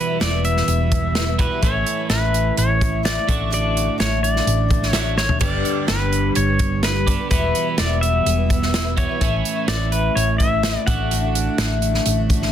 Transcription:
Already playing: E2 B2 E3 G3 B3 E4 B4
0.09 E3 G3 B3 E4
0.20 E1 E2 E3 G3 B3 E4 D5, snare, closed hi-hat
0.45 E5, closed hi-hat
0.57 snare
0.68 E1, closed hi-hat
0.79 E3 G3 B3 E4
0.92 E3 G3 B3 E4, kick, closed hi-hat
1.15 E2 B2 E3 G3 B3 E4, snare, closed hi-hat
1.28 E3 G3 B3 E4
1.39 E2 B2 E3 G3 B3 E4 B4, kick, closed hi-hat
1.43 E4
1.51 E3 G3 B3 E4
1.62 A1 A2 E3 A3 C#4 E4 C#5, kick, closed hi-hat
1.75 A3 C#4 E4
1.87 closed hi-hat
1.98 A3 C#4 E4
2.09 A1 A2 E3 A3 C#4 E4 B4, snare, closed hi-hat
2.34 closed hi-hat
2.57 A1 C#5, closed hi-hat
2.68 A3 C#4 E4
2.80 E3 A3 C#4 E4, kick, closed hi-hat
3.03 A2 E3 A3 C#4 E4 D5, snare, closed hi-hat
3.27 A1 A2 D3 A3 D4 F#4, kick, closed hi-hat
3.38 A3 D4 F#4
3.50 A2 D3 A3 D4 F#4 D5, closed hi-hat
3.77 closed hi-hat
3.86 A3 D4 F#4
3.98 A1 A2 D3 A3 D4 F#4 C#5, snare, closed hi-hat
4.23 D5, closed hi-hat
4.36 snare
4.47 A1, closed hi-hat
4.57 A3 D4 F#4
4.69 D3 A3 D4 F#4, kick, closed hi-hat
4.83 snare
4.89 A2 C#5
4.93 D3 A3 D4 F#4, snare, closed hi-hat
5.04 A3 D4 F#4
5.17 D3 A3 C#5, snare
5.28 A3 D4 F#4, floor tom
5.39 G1 G2 D3 G3 B3 D4 G4 D5, kick, closed hi-hat, crash
5.65 closed hi-hat
5.75 G3 B3 D4 G4
5.87 G1 G2 D3 G3 B3 D4 G4 B4, snare, closed hi-hat
6.12 closed hi-hat
6.35 G1 C#5, closed hi-hat
6.46 G3 B3 D4 G4
6.58 G3 B3 D4 G4, kick, closed hi-hat
6.83 G2 D3 G3 B3 D4 G4 B4, snare, closed hi-hat
7.07 G2 D3 G3 B3 D4 G4, kick, closed hi-hat
7.19 G3 B3 D4 G4
7.30 E1 E2 B2 E3 G3 B3 E4 B4, kick, closed hi-hat
7.55 closed hi-hat
7.67 E3 G3 B3 E4
7.77 E1 E2 B2 E3 G3 B3 E4 D5, snare, closed hi-hat
8.01 E5, closed hi-hat
8.26 E1, closed hi-hat
8.37 E3 G3 B3 E4
8.49 E3 G3 B3 E4, kick, closed hi-hat
8.62 snare
8.74 E2 B2 E3 G3 B3 E4, snare, closed hi-hat
8.85 E3 G3 B3 E4
8.97 E2 B2 E3 G3 B3 E4 C#5, kick, closed hi-hat
9.09 E3 G3 B3 E4
9.21 A1 A2 E3 A3 C#4 E4, kick, closed hi-hat
9.33 C#4 E4
9.45 closed hi-hat
9.57 A3 C#4 E4
9.68 A1 A2 E3 A3 C#4 E4 D5, snare, closed hi-hat
9.92 B4, closed hi-hat
10.15 A1 C#5, closed hi-hat
10.27 A3 C#4 E4
10.38 E3 A3 C#4 E4 E5, kick, closed hi-hat
10.63 A2 E3 A3 C#4 E4, snare, closed hi-hat
10.75 A3 C#4 E4
10.86 A1 A2 D3 A3 D4 F#4 F#5, kick, closed hi-hat
10.99 A3 D4 F#4
11.11 A2 D3 A3 D4 F#4, closed hi-hat
11.23 A3 D4 F#4
11.35 closed hi-hat
11.47 A3 D4 F#4
11.58 A1 A2 D3 A3 D4 F#4, snare, closed hi-hat
11.82 closed hi-hat
11.94 snare
12.06 A1, closed hi-hat
12.18 A3 D4 F#4
12.29 D3 A3 D4 F#4, kick, closed hi-hat
12.42 snare

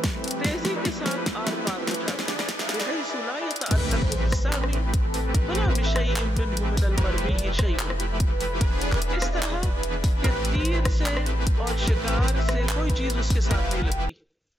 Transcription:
Already playing: E3 A3 C4 G4 A4 B4 G5, riser
0.04 kick, snare, closed hi-hat
0.13 A3 E4 G4 B4 C5
0.24 closed hi-hat
0.28 closed hi-hat
0.31 closed hi-hat
0.43 F3 A3 C4 E4 G4 A4 B4 C5, kick, snare, closed hi-hat
0.65 snare, closed hi-hat
0.75 F3 A3 C4 E4 G4 A4 B4 D5
0.85 kick, snare, closed hi-hat
0.95 F3 C4 E4 G4 A4 C5
1.06 C5, snare, closed hi-hat
1.11 closed hi-hat
1.16 F3 C4 E4 G4 A4 B4
1.26 kick, snare, closed hi-hat
1.46 F3 C4 E4 G4 A4 B4, snare, closed hi-hat
1.67 kick, snare, closed hi-hat
1.77 F3 C4 E4 G4 A4 B4
1.87 snare, closed hi-hat
1.91 closed hi-hat
1.94 closed hi-hat
2.07 E3 G#3 D4 E4 G#4 B4 C5 D5, kick, snare, closed hi-hat
2.19 snare
2.28 D5, snare, closed hi-hat
2.38 E3 B3 D4 E4 G#4 B4 D5, snare
2.49 kick, snare, closed hi-hat
2.58 E3 E4 G#4 B4 E5 F5, snare
2.69 snare, closed hi-hat
2.74 closed hi-hat
2.79 E3 E4 G#4 B4 D5, snare
3.09 E3 E4 G#4 B4 D5
3.40 E3 E4 G#4 B4 D5
3.51 closed hi-hat
3.56 closed hi-hat
3.61 closed hi-hat
3.66 closed hi-hat
3.71 A1 E3 A3 C4 G4 A4 B4 G5 B5, kick, closed hi-hat, crash, impact
3.91 closed hi-hat
4.02 A1 A3 C4 G4 B4 C5 B5, kick
4.12 closed hi-hat
4.32 B4, kick, cross-stick, closed hi-hat
4.53 clap, closed hi-hat
4.64 cross-stick
4.73 closed hi-hat
4.94 kick, closed hi-hat
5.04 A4
5.14 open hi-hat
5.34 A1 E3 A3 C4 G4 B4, kick, closed hi-hat
5.55 C5, closed hi-hat
5.65 A1 E3 A3 C4 G4 B4
5.75 closed hi-hat
5.86 E5
5.96 cross-stick, closed hi-hat
6.07 B4
6.16 clap, closed hi-hat
6.36 B4, kick, closed hi-hat
6.57 closed hi-hat
6.77 kick, open hi-hat
6.98 F1 F3 A3 E4 G4 B4 C5 E5, kick, closed hi-hat
7.18 closed hi-hat
7.29 F1 F3 A3 E4 G4 B4 D5, kick
7.39 closed hi-hat
7.59 C5, kick, cross-stick, closed hi-hat
7.79 clap, closed hi-hat
7.90 cross-stick
8.00 closed hi-hat
8.20 kick, closed hi-hat
8.31 B4
8.41 open hi-hat
8.60 E1 E3 B3 G#4 B4 C5 D5, kick, closed hi-hat
8.81 D5, closed hi-hat
8.92 E1 E3 B3 D4 G#4 B4, clap
9.02 closed hi-hat
9.12 F5
9.22 cross-stick, closed hi-hat
9.33 D5
9.43 clap, closed hi-hat
9.63 B4, kick, closed hi-hat
9.83 closed hi-hat
10.04 kick, open hi-hat
10.24 A1 E3 A3 C4 G4 A4 B4 G5, kick, closed hi-hat
10.45 closed hi-hat
10.55 A1 E3 C4 G4 B4 C5, kick
10.65 closed hi-hat
10.85 B4, kick, cross-stick, closed hi-hat
11.06 clap, closed hi-hat
11.17 cross-stick
11.26 closed hi-hat
11.47 kick, closed hi-hat
11.57 A4
11.67 open hi-hat
11.87 A1 E3 B4, kick, closed hi-hat
12.08 C5, closed hi-hat
12.19 A1 E3 A3 C4 G4 B4
12.28 closed hi-hat
12.39 E5
12.49 cross-stick, closed hi-hat
12.59 B4
12.69 clap, closed hi-hat
12.89 B4, kick, closed hi-hat
13.10 closed hi-hat
13.30 kick, open hi-hat
13.51 F1 F3 A3 E4 G4 B4 F5 B5, kick, closed hi-hat
13.71 closed hi-hat
13.82 F1 F3 A3 E4 G4 B4 G5, kick
13.92 closed hi-hat

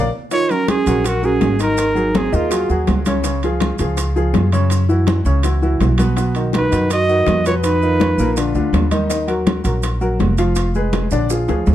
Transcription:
0.31 D#3 D#4 F4 C#5 D#5, high bongo, high conga, high timbale, maracas
0.49 F#3 C#4 F#4 A#4, high conga, high timbale, maracas
0.68 C#4 G#4, high bongo, high conga, high timbale, low timbale, maracas
0.86 A#1 F#3 F#4 A#4, high conga, high timbale, maracas
1.04 F#4 A#4, high bongo, high conga, high timbale, maracas
1.22 F#3 C#4 F#4 G#4 A#4, high conga, maracas
1.41 G#1, high bongo, low bongo, high conga, high timbale, low timbale, maracas
1.59 D#3 D#4 A#4 D#5, high timbale, maracas
1.78 high bongo, high conga, high timbale, maracas
1.95 F#3 F#4 G#4, high bongo, high conga, maracas
2.15 C4 G#4, high bongo, high conga, high timbale, low timbale, maracas
2.32 D#2 D#3 D#4 F4 G#4 D#5, high bongo, high conga, maracas
2.51 F#3 F#4 G#4, high bongo, high conga, high timbale, maracas
2.69 D#2 F#3 F#4 G#4, high bongo, high conga, maracas
2.87 C#2, high bongo, low bongo, high conga, high timbale, low timbale, maracas
3.06 C#3 C#4 C#5, high conga, high timbale, maracas
3.24 C#3 C#4 C#5, high bongo, high conga, high timbale, maracas
3.43 F3 F4 G#4, high conga, high timbale, maracas
3.60 high bongo, high conga, high timbale, low timbale, maracas
3.79 C#2 F3 F4 G#4, high timbale, maracas
3.97 high bongo, high conga, high timbale, maracas
4.16 F3 F4 G#4, high conga, maracas
4.33 F#2, high bongo, low bongo, high conga, high timbale, low timbale, maracas
4.52 C#3 C#4 C#5, high timbale, maracas
4.70 high bongo, high conga, high timbale, maracas
4.89 E3 E4 F#4, high bongo, high conga, maracas
5.07 high bongo, high conga, high timbale, low timbale, maracas
5.25 C#2 C#3 C#4 C#5, high bongo, high conga, maracas
5.43 E3 E4 F#4, high bongo, high conga, high timbale, maracas
5.62 E3 E4 F#4, high bongo, high conga, maracas
5.80 B1, high bongo, low bongo, high conga, high timbale, low timbale, maracas
5.98 B2 B3 B4, high conga, high timbale, maracas
6.17 B2 B3 B4, high bongo, high conga, high timbale, maracas
6.35 D#3 D#4 F#4, high conga, high timbale, maracas
6.53 D#4, high bongo, high conga, high timbale, low timbale, maracas
6.57 B4
6.71 F#2 D#3 D#4 F#4, high conga, high timbale, maracas
6.90 F#4 D#5, high bongo, high conga, high timbale, maracas
7.09 D#3 D#4 F#4, high conga, maracas
7.27 F2, high bongo, low bongo, high conga, high timbale, low timbale, maracas
7.46 B2 B3 F4 B4 C#5, high timbale, maracas
7.63 D#4 B4, high bongo, high conga, high timbale, maracas
7.82 D#3 D#4 F4, high bongo, high conga, maracas
8.00 high bongo, high conga, high timbale, low timbale, maracas
8.18 A#1 A#2 A#3 A#4, high bongo, high conga, maracas
8.37 D3 D4 F4, high bongo, high conga, high timbale, maracas
8.55 D2 D3 D4 F4, high bongo, high conga, maracas
8.73 D#2, high bongo, low bongo, high conga, high timbale, low timbale, maracas
8.91 D#3 D#4 D#5, high conga, high timbale, maracas
9.09 D#3 D#4 D#5, high bongo, high timbale, maracas
9.27 F#3 F#4 A#4, high conga, high timbale, maracas
9.47 high bongo, high conga, high timbale, low timbale, maracas
9.64 A#1 F#3 F#4 A#4, high conga, high timbale, maracas
9.83 high bongo, high conga, high timbale, maracas
10.01 F#3 F#4 A#4, high conga, maracas
10.19 F1, high bongo, low bongo, high conga, high timbale, low timbale, maracas
10.38 F3 F4 F5, high timbale, maracas
10.56 high bongo, high conga, high timbale, maracas
10.74 G#3 G#4 B4, high bongo, high conga, maracas
10.93 high bongo, high conga, high timbale, low timbale, maracas
11.11 A#1 D3 D4 D5, high bongo, high conga, high timbale, maracas
11.30 F3 F4 G#4, high bongo, high conga, maracas
11.48 D2 F3 F4 G#4, high bongo, high conga, high timbale, maracas
11.66 D#2, high conga, low timbale, maracas

